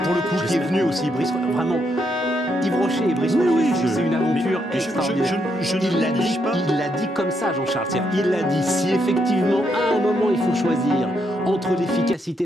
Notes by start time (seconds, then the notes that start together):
0.00 F#3 D#4
0.24 G#3
0.48 F#3 C#4
0.73 F#3
0.98 B3
1.23 F#4
1.48 G#3
1.72 B4
1.97 D#4 F#4
2.22 B3
2.47 F#3 C#4
2.72 B3
2.96 F#3 B3
3.21 G#3
3.46 F#3
3.71 F#3
3.96 A#3 C#4
4.20 F#4
4.45 G#3 A#3
4.70 C#5
4.95 F#3 C#4
5.20 F#4
5.45 A#3
5.69 C#5
5.93 A#3 C#4
6.19 F#4
6.36 A#3
6.44 G#3 C#4
6.69 F#4
6.94 F#3 C#4
7.18 C#4
7.43 C#4
7.68 C#4
7.92 F#3 G#3
8.17 G#3
8.42 F#3 C#4
8.67 F#3
8.92 B3
9.16 F#4
9.41 G#3 C#4
9.66 D#4 B4
9.91 B3 F#4
10.16 A#3 B3
10.40 F#3
10.65 G#3 B3
10.90 F#3
11.15 G#3
11.39 F#3
11.65 F#3
11.89 A#3 C#4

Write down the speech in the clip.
pour le coup, qui est venu aussi, Brice, vraiment. Yves Rocher et Brice Rocher, c'est une aventure extraordinaire. Je, il l'a dit, pas. Il l'a dit comme ça, Jean-Charles. Il l'a dit. Si effectivement, à un moment, il faut choisir entre l'efficacité,